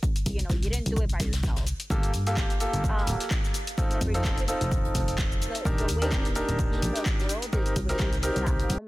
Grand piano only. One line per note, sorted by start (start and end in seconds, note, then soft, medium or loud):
1.90 2.09 A#3 medium
1.90 2.09 F4 medium
1.90 2.09 G4 medium
1.90 2.09 A4 medium
2.27 2.35 A#3 medium
2.27 2.35 F4 medium
2.27 2.35 G4 medium
2.27 2.35 A4 medium
2.37 2.50 A#3 medium
2.37 2.50 F4 medium
2.37 2.50 G4 medium
2.37 2.50 A4 medium
2.61 3.53 A#3 medium
2.61 3.53 F4 medium
2.61 3.53 G4 medium
2.61 3.53 A4 medium
3.78 3.97 C4 medium
3.78 3.97 D#4 medium
3.78 3.97 F4 medium
3.78 3.97 A4 loud
4.14 4.22 C4 medium
4.14 4.22 D#4 medium
4.14 4.22 F4 medium
4.14 4.22 A4 loud
4.25 4.38 C4 medium
4.25 4.38 D#4 medium
4.25 4.38 F4 medium
4.25 4.38 A4 loud
4.48 5.63 C4 medium
4.48 5.63 D#4 medium
4.48 5.63 F4 medium
4.48 5.63 A4 medium
5.65 5.84 D4 medium
5.65 5.84 D#4 medium
5.65 5.84 G4 medium
5.65 5.84 A#4 loud
6.02 6.10 D4 medium
6.02 6.10 D#4 medium
6.02 6.10 G4 medium
6.02 6.10 A#4 medium
6.12 6.25 D4 medium
6.12 6.25 D#4 medium
6.12 6.25 G4 medium
6.12 6.25 A#4 medium
6.36 7.28 D4 medium
6.36 7.28 D#4 medium
6.36 7.28 G4 medium
6.36 7.28 A#4 medium
7.53 7.72 C4 medium
7.53 7.72 D#4 medium
7.53 7.72 G4 medium
7.53 7.72 A#4 loud
7.89 7.97 C4 medium
7.89 7.97 D#4 medium
7.89 7.97 G4 medium
7.89 7.97 A#4 loud
8.00 8.13 C4 medium
8.23 8.78 C4 medium
8.23 8.78 D#4 medium
8.23 8.78 G4 medium
8.23 8.78 A#4 medium